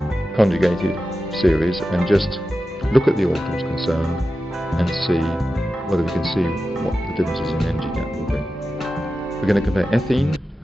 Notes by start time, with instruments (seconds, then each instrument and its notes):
Already playing: tine electric piano D3 D4 F#4 C5
0.09 fingered electric bass G1, string machine F3 G4 D5, tine electric piano G3 D4 F4 B4, clean electric guitar B4, kick, shaker
0.44 shaker
0.60 tine electric piano G3 D4, cross-stick, shaker
0.64 tine electric piano F4 D5
0.78 clean electric guitar D5, shaker
0.97 clean electric guitar C5, low woodblock
1.12 shaker
1.30 clean electric guitar B4, shaker
1.47 clean electric guitar B4, kick, shaker
1.79 tine electric piano G3 D4 F4 D5, shaker
1.99 clean electric guitar C5, low woodblock, shaker
2.15 fingered electric bass G1, cross-stick, shaker
2.49 string machine C3 E4, clean electric guitar B4, kick, shaker
2.67 shaker
2.81 fingered electric bass C2, tine electric piano C3 C4 E4 B4, clean electric guitar A4, kick, shaker
3.01 low woodblock
3.17 shaker
3.32 tine electric piano C3 C4, cross-stick, shaker
3.36 tine electric piano E4 B4, clean electric guitar G4
3.51 clean electric guitar B4, shaker
3.86 shaker
4.04 low woodblock, shaker
4.19 kick, shaker
4.51 tine electric piano C3 C4 E4 B4, shaker
4.72 fingered electric bass E2, shaker
4.87 clean electric guitar B4, cross-stick, shaker
5.06 low woodblock
5.20 tine electric piano C3 C4 E4 B4, shaker
5.40 fingered electric bass C2, shaker
5.54 fingered electric bass A1, string machine C3 A3 G4, tine electric piano A3 E4 G4 C5, clean electric guitar C5, kick, shaker
5.74 low woodblock
5.89 shaker
6.05 tine electric piano A3 E4 G4, cross-stick, shaker
6.11 tine electric piano C4
6.24 clean electric guitar A4, low conga, shaker
6.44 clean electric guitar B4
6.57 shaker
6.76 high conga, low woodblock, shaker
6.92 clean electric guitar A4, kick, shaker
7.23 tine electric piano A3 E4, shaker
7.27 tine electric piano C4 G4, clean electric guitar B4
7.44 high conga, shaker
7.60 fingered electric bass A1, cross-stick, shaker
7.79 high conga, low woodblock
7.94 clean electric guitar C5, kick, shaker
8.13 high conga, shaker
8.27 fingered electric bass D2, tine electric piano D3 D4 F#4 C5, string machine D3 C4 F#4, clean electric guitar D5, kick, shaker
8.62 shaker
8.78 tine electric piano D3 D4 F#4, cross-stick, low woodblock, shaker
8.85 tine electric piano C5
8.96 low conga, shaker
9.31 shaker
9.49 high conga, shaker
9.65 kick, shaker
9.83 low woodblock
9.98 shaker
10.17 fingered electric bass F#2, high conga, shaker
10.33 cross-stick, shaker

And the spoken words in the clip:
conjugated series and just look at the orbitals concerned and see whether we can see what the differences in energy gap will be. We're going to compare ethene